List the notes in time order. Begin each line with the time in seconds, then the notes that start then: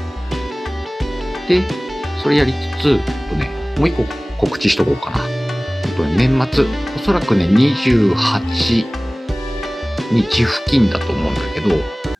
Already playing: B3 D4 F#4 G4
0.00 E3
0.15 B1 D4 E4 G4
0.31 B3 D4 F#4 G4 B4, snare, ride
0.52 A4
0.66 D2 E3 B3 D4 G4, ride
0.86 A4
0.99 E1 B3 D4 E4 F#4 G4 B4, kick, ride
1.21 A4
1.35 E1 E3 B3 D4 G4, ride
1.53 D2 A4
1.69 B3 D4 F#4 G4 B4, snare, ride
1.88 E1 A4
2.03 E2 E3 B3 D4 E4 G4, ride
2.24 A4
2.38 E2 B3 D4 G4 F#5, kick, ride
2.73 E3 B3 D4 G4, ride
2.91 B1 D4 E4 G4
3.07 B3 D4 G4 F#5, snare, ride
3.25 G1
3.41 A1 E3 B3 D4 G4, kick, ride
3.60 B1
3.76 B1 D4 D#4 F#4 A4, kick, ride
4.10 B1 D#3 A3 D4 F#4, ride
4.29 A1
4.45 D4 D#4 F#4 A4, snare, ride
4.64 B1
4.79 B2 D#3 A3 D4 D#4 F#4 A4, ride
5.14 B2 D4 D#4 F#4 A4 D5, kick, ride
5.49 D#3 A3 D4 F#4, ride
5.67 F#2 D4 D#4 F#4
5.83 D4 D#4 F#4 A4, snare, ride
6.18 A1 D#3 A3 D4 D#4 F#4, ride
6.52 A1 A3 C4 E4 G4 A4 B4, kick, ride
6.73 D4
6.87 A1 E3 A3 C4 G4, ride
7.05 G1
7.21 C4 E4 G4 B4, snare, ride
7.40 A1
7.56 A2 E3 A3 C4 G4 B4, ride
7.90 A2 C4 E4 G4 B4, kick, ride
8.25 E3 A3 C4 G4, ride
8.43 E2 C4 G4 A4
8.60 C4 E4 G4 B4, snare, ride
8.94 B1 E3 A3 C4 G4, ride
9.27 E1 D4 E4 F#4 G4 B4 D5, kick, ride
9.63 E1 E3 B3 D4 G4 D5, ride
9.82 D2
9.97 D4 F#4 G4 B4, snare, ride
10.17 E1 A4
10.32 E2 E3 B3 D4 E4 G4 D5, ride
10.53 D5
10.66 E2 D4 F#4 G4 B4, kick, ride
11.01 E3 B3 D4 G4 B4, ride
11.18 B1 E4 G4 D5
11.36 D4 F#4 G4 B4, snare, ride
11.70 A1 E3 B3 D4 G4, ride
12.04 B1 D4 D#4 F#4 A4 D5, kick, ride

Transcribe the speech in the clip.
で、それやりつつ、とね、もう一個告知しとこうかな。とね、年末、おそらくね、28 日付近だと思うんだけど、